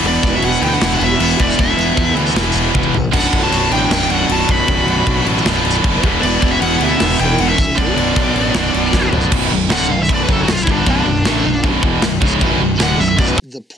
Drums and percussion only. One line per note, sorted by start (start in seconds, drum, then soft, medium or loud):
0.05 crash medium
0.23 kick medium
0.23 crash medium
0.42 crash medium
0.63 crash medium
0.81 snare loud
0.81 crash medium
1.01 crash medium
1.20 crash medium
1.40 kick medium
1.40 crash medium
1.59 kick loud
1.59 crash medium
1.79 crash medium
1.97 kick medium
1.97 crash medium
2.17 crash medium
2.36 snare loud
2.36 crash medium
2.55 crash medium
2.75 kick medium
2.75 high tom medium
2.94 floor tom medium
3.13 kick loud
3.13 crash loud
3.13 crash medium
3.33 kick medium
3.33 crash medium
3.52 crash medium
3.72 crash medium
3.91 snare loud
3.91 crash medium
4.10 crash medium
4.29 crash medium
4.49 kick medium
4.49 crash medium
4.68 kick loud
4.68 crash medium
4.88 crash medium
5.07 kick medium
5.07 crash medium
5.26 crash medium
5.46 snare loud
5.46 crash medium
5.65 crash medium
5.84 kick loud
5.84 crash medium
6.04 kick loud
6.04 crash medium
6.23 crash medium
6.42 kick medium
6.42 crash medium
6.62 crash medium
6.81 crash medium
7.00 snare loud
7.00 crash medium
7.19 crash medium
7.38 crash medium
7.58 kick medium
7.58 crash medium
7.78 kick loud
7.78 crash medium
7.97 crash medium
8.16 kick medium
8.16 crash medium
8.36 crash medium
8.54 snare loud
8.54 crash medium
8.74 crash medium
8.93 kick medium
8.93 snare medium
9.13 floor tom loud
9.32 kick loud
9.32 crash loud
9.32 crash medium
9.70 snare loud
9.70 crash medium
10.09 kick loud
10.09 crash medium
10.29 kick loud
10.48 snare loud
10.48 crash medium
10.67 kick loud
10.86 kick loud
10.86 crash medium
11.25 snare loud
11.25 crash medium
11.64 kick loud
11.64 crash medium
11.83 kick loud
12.02 snare loud
12.02 crash medium
12.22 kick loud
12.41 kick loud
12.41 crash medium
12.80 snare loud
12.80 crash medium
13.19 kick loud
13.19 crash medium